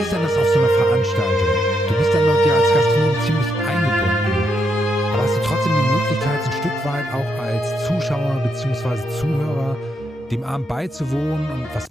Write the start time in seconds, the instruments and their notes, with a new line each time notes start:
Already playing: cello F2, viola G#4, violin D#5 G#5
0.15 cello G2, viola A#4, violin D5 A#5
0.58 violin C5
1.01 violin A#4 C6, viola C5
1.86 viola A#4, violin D5 A#5
2.27 violin D5
2.72 cello A#2
3.14 viola D4, violin D5
3.56 cello G#2, viola F4, violin C5 F5
4.24 viola G4, violin G5
4.45 viola G#4, violin G#5
5.11 viola A#4, violin A#5
5.32 cello A2, viola C5, violin C6
6.21 cello C3, viola A4, violin F5 A5
6.90 viola F4, violin F5
7.14 cello A#2, viola G#4, violin D#5 G#5
8.11 viola G4, violin G5
9.06 cello A#2, violin A#4
9.99 cello D2
10.93 cello D#2, viola D#4, violin D#5
11.64 viola F4, violin F5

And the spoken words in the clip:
ist denn das auf so einer Veranstaltung? Du bist dann dort ja als Gastronom ziemlich eingebunden. Aber hast du trotzdem die Möglichkeit, so ein Stück weit auch als Zuschauer beziehungsweise Zuhörer dem Abend beizuwohnen und was